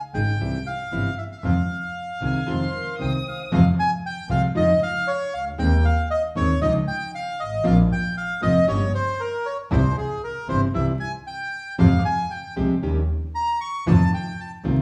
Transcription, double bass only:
0.14 G#1
0.40 C2
0.92 G1
1.43 F2
2.21 C2
2.48 F2
3.00 C2
3.52 F2
4.29 C2
4.55 F2
5.33 C#2
5.58 D#2
6.36 D#2
6.61 C#2
7.38 G#1
7.65 A#1
8.42 F1
8.68 G1
9.71 C2
10.48 G1
10.74 C2
11.79 F2
12.57 C2
12.82 D#2
13.87 F2
14.64 C2

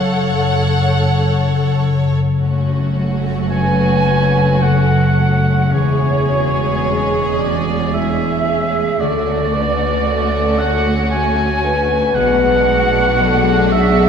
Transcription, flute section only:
3.51 G#5
4.61 F#5
5.72 C#5
7.39 D5
7.92 E5
9.00 D5
10.60 F#5
11.12 G#5
12.17 F#5
13.71 E5

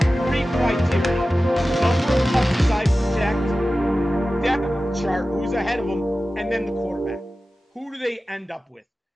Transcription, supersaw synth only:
Already playing: C3 F3 A#3 F4
2.60 D3 G3 A#3 F4

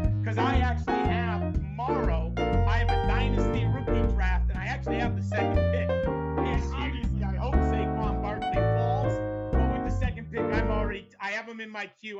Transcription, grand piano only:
0.38 A#3 C4 F4 F#4
0.87 A#3 C4 F4 F#4 G#5
0.92 G#4
1.05 F4 F5
1.41 D#4 D#5
1.88 A#3 D4 F4 A4
2.37 A#3 D4 F4 A4 A#4 F5
2.89 G4 A#4 G5
3.37 A#3 D4 F4 A4
3.87 A#3 D4 F4 A4
4.86 A#3 D4 D#4 G4
5.32 D#5
5.37 A#3 D4 D#4 G4 F5
5.56 D5
5.89 C5
6.06 C#4 G4 A#4
6.37 A#3 C#4 F4 G4
7.52 A3 C4 D#4 F#4
8.42 F#5
8.56 F#4 A4 D5
9.04 D#4 F#4 C5
9.53 A#3 C4 D#4 F#4
10.37 G2 A#3 D4 F4 A4
10.54 A#3 D4 F4 A4 A#4

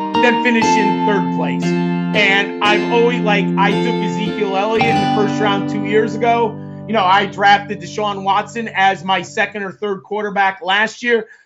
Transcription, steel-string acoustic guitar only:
Already playing: G3 A#3 D#4 A#4
0.14 A#3 D#4 A#4
0.62 F3 C4 F4 A4
1.62 F3 C4 F4 A4
2.14 C4 F4 A4
2.65 F3 C4 F4 A4
3.70 F3 C4 F4 A4
4.26 C4 F4 A4
4.75 G2
4.80 D3 G3
4.88 B3
4.92 D4 B4

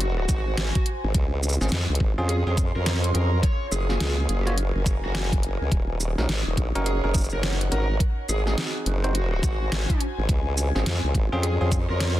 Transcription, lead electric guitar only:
0.00 F#4
0.18 F#4
0.29 F#4
2.29 G#4
2.76 A#4
3.14 A#4
3.43 C#5
3.72 G#4
5.04 F#4
5.15 F#4
6.86 G#4
7.33 A#4
7.72 A#4
8.29 G#4
8.47 G#4
9.15 F#4
9.33 F#4
9.44 F#4
11.43 G#4
11.90 A#4

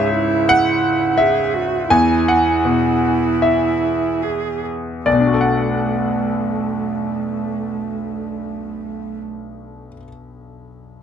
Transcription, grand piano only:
Already playing: C#2 G#2 C#5 E5
0.49 F#5
1.18 E5
1.90 E2 G#5
2.28 F#5
2.65 B2
3.42 E5
5.06 B1 D5
5.13 B2
5.20 D4
5.27 F#4
5.34 A4
5.41 F#5

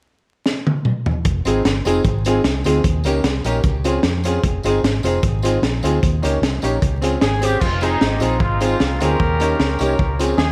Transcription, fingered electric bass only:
1.25 F1
1.46 G#1
1.65 G1
1.86 F1
2.04 G#1
2.44 C2
2.65 D2
2.84 D#2
3.05 C#2
3.24 C2
3.45 A#1
3.64 C#2
4.04 F2
4.43 F1
4.64 G1
4.83 G#1
5.04 F1
5.23 G#1
5.62 A#1
5.83 D2
6.03 D#2
6.23 C#2
6.42 C2
6.63 A#1
6.82 C#2
7.22 G#1
7.62 F1
8.01 G#1
8.22 A#1
8.40 G#1
8.81 C2
9.02 D2
9.20 D#2
9.59 C#2
9.80 C2
9.99 C#2
10.38 D#2

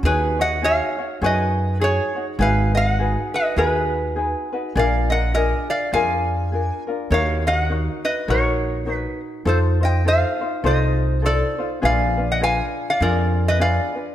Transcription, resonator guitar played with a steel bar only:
0.05 G#4 B4
0.41 D#5 F#5
0.64 C#5 F5
1.24 B4 D#5
1.81 G#4 C#5
2.41 B4 F5
2.75 D#5 F5
2.88 F#5
3.34 B4 D#5
3.58 G#4 B4
4.77 D5 F5
5.10 D#5 F#5
5.34 A#4 D#5
5.70 D5 F5
5.93 F5 G#5
7.12 C#5 F5
7.47 D#5 F5
7.59 F#5
8.05 B4 D#5
8.30 A#4 C#5
8.94 B4
9.47 A4 C5
9.83 D#5 G5
10.08 C5 F5
10.66 C5 D#5
11.26 A4 D5
11.85 D5 F5
12.32 D#5 F#5
12.43 F5 G#5
12.90 D5 F5
13.02 A#4 D5
13.48 B4 D#5
13.61 D5 F5

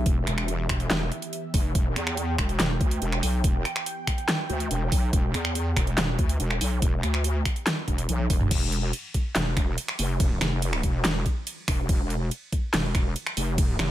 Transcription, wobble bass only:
0.06 E1
0.27 E1
0.69 E1
0.90 E1
1.54 F1
1.75 E1
1.96 E2
2.38 E1
2.59 E1
2.81 D2
3.02 E1
3.23 B1
3.44 E1
4.50 D2
4.71 E1
4.92 B1
5.13 E1
5.34 E2
5.76 E1
5.98 E1
6.19 D2
6.40 E1
6.61 B1
6.82 E1
7.03 D2
7.88 E1
8.09 B1
8.30 E1
8.51 E1
9.35 E1
9.57 E1
9.99 F1
10.41 F1
10.83 E1
11.05 E1
11.68 E1
11.89 E1
12.73 E1
12.95 E1
13.37 F1
13.79 F1

